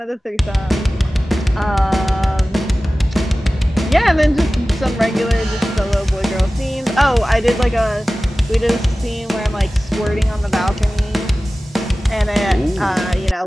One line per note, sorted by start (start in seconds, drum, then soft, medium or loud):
0.39 kick loud
0.39 floor tom medium
0.55 kick medium
0.55 floor tom medium
0.70 snare loud
0.70 floor tom medium
0.85 kick medium
0.85 floor tom medium
1.01 kick loud
1.01 floor tom medium
1.15 kick medium
1.15 floor tom medium
1.31 snare loud
1.31 floor tom medium
1.47 kick loud
1.47 floor tom medium
1.62 floor tom medium
1.77 kick medium
1.77 floor tom medium
1.92 snare loud
1.92 floor tom medium
2.08 kick medium
2.08 floor tom medium
2.23 kick medium
2.23 floor tom medium
2.39 kick medium
2.39 floor tom medium
2.54 snare loud
2.54 floor tom medium
2.69 kick loud
2.69 floor tom medium
2.85 floor tom medium
3.00 kick medium
3.00 floor tom medium
3.16 snare loud
3.16 floor tom medium
3.31 kick medium
3.31 floor tom medium
3.46 kick loud
3.46 floor tom medium
3.61 kick medium
3.61 floor tom medium
3.77 snare loud
3.77 floor tom medium
3.92 kick loud
3.92 floor tom medium
4.08 floor tom medium
4.23 kick medium
4.23 floor tom medium
4.38 snare loud
4.38 floor tom medium
4.54 kick medium
4.54 floor tom medium
4.69 kick loud
4.69 snare medium
4.86 snare medium
5.01 snare medium
5.17 snare medium
5.31 kick loud
5.31 crash loud
5.62 snare loud
5.62 open hi-hat medium
5.78 kick medium
5.93 kick loud
5.93 open hi-hat medium
6.08 kick medium
6.24 snare loud
6.24 open hi-hat medium
6.40 kick loud
6.55 open hi-hat medium
6.86 snare loud
6.86 open hi-hat medium
7.01 kick medium
7.16 kick loud
7.16 open hi-hat medium
7.32 kick medium
7.48 snare loud
7.48 open hi-hat medium
7.62 kick loud
7.78 open hi-hat medium
8.07 snare loud
8.07 open hi-hat medium
8.24 kick medium
8.39 kick loud
8.39 open hi-hat medium
8.54 kick medium
8.69 snare loud
8.69 open hi-hat medium
8.84 kick loud
9.00 open hi-hat medium
9.29 snare loud
9.29 open hi-hat medium
9.46 kick medium
9.60 kick loud
9.60 open hi-hat medium
9.76 kick medium
9.92 snare medium
10.07 floor tom medium
10.22 kick loud
10.22 open hi-hat soft
10.53 snare loud
10.53 open hi-hat soft
10.68 kick medium
10.83 kick loud
10.83 open hi-hat medium
10.99 kick medium
11.14 snare loud
11.14 open hi-hat medium
11.29 kick loud
11.45 open hi-hat medium
11.75 snare loud
11.75 open hi-hat medium
11.90 kick medium
12.05 kick loud
12.05 open hi-hat medium
12.21 kick medium
12.36 snare loud
12.36 open hi-hat medium
12.51 kick loud
12.66 open hi-hat medium
12.96 snare loud
12.96 open hi-hat medium
13.13 kick medium
13.28 open hi-hat medium